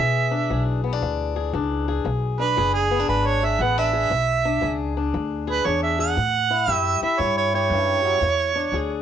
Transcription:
Already playing: E3 G#3 G#4 E5
0.00 E2 B2
0.31 D4
0.50 B1 E2 G#4
0.84 B3
0.93 D4
1.02 D2 E2
1.36 G#4
1.53 C#2 E2 D4
1.88 G#4
2.05 B1 E2
2.39 D4 B4
2.57 F#1 E2 G#4
2.74 G#4
2.91 B3
3.00 D4
3.08 G#1 E2 B4
3.27 C#5
3.43 G#4 E5
3.59 A1 E2 B3 F#5
3.78 D4 E5
3.93 G#4
4.10 B1 E2
4.45 D4
4.61 C#2 E2 G#4
4.97 D4
5.14 D2 E2
5.47 G#4 B4
5.65 E2 D4 C#5
5.83 E5
5.99 G#4 F#5
6.17 A2
6.50 E4
6.67 F#2 A2 G4
6.72 E5
7.01 E4 E5, muted upright bass stroke
7.19 G2 A2 C#5
7.37 C#5
7.54 G4 C#5
7.70 F#2 G2
8.05 F#2
8.21 E2
8.55 D4
8.72 D2 E2 G#4

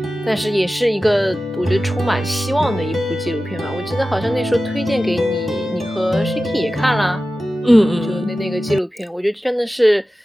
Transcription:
Already playing: D3 F#4
0.04 G4
0.37 A4
1.01 A2 B4
1.33 D4
1.64 G2 G3 B3 D4 A4
1.99 G4
2.60 G3 A4
2.94 B4
3.26 D4
3.59 G4
3.90 G2 A4
4.21 A2 A3 C4 E4
4.54 B4
4.87 C5
5.16 A3 B4
5.48 C5
5.80 D5
6.11 E3 C5
6.45 B4
6.75 D3 A3 D4 A4
7.08 D4
7.40 F#4
7.71 A3 D4
8.03 D5
8.37 F#4
8.68 D3 D5

